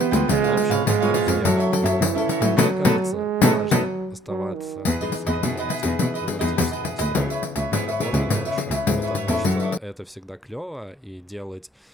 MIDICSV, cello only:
0, 0, Header, 1, 2, 480
1, 0, Start_track
1, 0, Key_signature, 4, "major"
1, 0, Tempo, 571973
1, 246, Time_signature, 4, 2, 24, 8
1, 8204, End_track
2, 0, Start_track
2, 0, Title_t, "Cello"
2, 0, Program_c, 0, 42
2, 105, Note_on_c, 0, 38, 85
2, 172, Note_off_c, 0, 38, 0
2, 247, Note_on_c, 0, 37, 86
2, 314, Note_off_c, 0, 37, 0
2, 587, Note_on_c, 0, 44, 79
2, 654, Note_off_c, 0, 44, 0
2, 723, Note_on_c, 0, 44, 94
2, 790, Note_off_c, 0, 44, 0
2, 1066, Note_on_c, 0, 41, 86
2, 1134, Note_off_c, 0, 41, 0
2, 1206, Note_on_c, 0, 42, 88
2, 1273, Note_off_c, 0, 42, 0
2, 1540, Note_on_c, 0, 42, 76
2, 1608, Note_off_c, 0, 42, 0
2, 1678, Note_on_c, 0, 42, 82
2, 1745, Note_off_c, 0, 42, 0
2, 2019, Note_on_c, 0, 45, 89
2, 2086, Note_off_c, 0, 45, 0
2, 2155, Note_on_c, 0, 47, 91
2, 2195, Note_off_c, 0, 47, 0
2, 2396, Note_on_c, 0, 47, 85
2, 2435, Note_off_c, 0, 47, 0
2, 2873, Note_on_c, 0, 47, 106
2, 2913, Note_off_c, 0, 47, 0
2, 3121, Note_on_c, 0, 47, 84
2, 3159, Note_off_c, 0, 47, 0
2, 4084, Note_on_c, 0, 40, 92
2, 4151, Note_off_c, 0, 40, 0
2, 4426, Note_on_c, 0, 40, 88
2, 4493, Note_off_c, 0, 40, 0
2, 4569, Note_on_c, 0, 47, 81
2, 4636, Note_off_c, 0, 47, 0
2, 4908, Note_on_c, 0, 40, 90
2, 4975, Note_off_c, 0, 40, 0
2, 5048, Note_on_c, 0, 47, 74
2, 5115, Note_off_c, 0, 47, 0
2, 5390, Note_on_c, 0, 40, 86
2, 5458, Note_off_c, 0, 40, 0
2, 5534, Note_on_c, 0, 40, 88
2, 5601, Note_off_c, 0, 40, 0
2, 5874, Note_on_c, 0, 38, 76
2, 5941, Note_off_c, 0, 38, 0
2, 6007, Note_on_c, 0, 37, 91
2, 6074, Note_off_c, 0, 37, 0
2, 6346, Note_on_c, 0, 37, 83
2, 6414, Note_off_c, 0, 37, 0
2, 6477, Note_on_c, 0, 44, 79
2, 6544, Note_off_c, 0, 44, 0
2, 6827, Note_on_c, 0, 37, 100
2, 6894, Note_off_c, 0, 37, 0
2, 6964, Note_on_c, 0, 44, 85
2, 7031, Note_off_c, 0, 44, 0
2, 7298, Note_on_c, 0, 37, 81
2, 7366, Note_off_c, 0, 37, 0
2, 7444, Note_on_c, 0, 37, 90
2, 7511, Note_off_c, 0, 37, 0
2, 7788, Note_on_c, 0, 40, 82
2, 7856, Note_off_c, 0, 40, 0
2, 7924, Note_on_c, 0, 42, 96
2, 7991, Note_off_c, 0, 42, 0
2, 8204, End_track
0, 0, End_of_file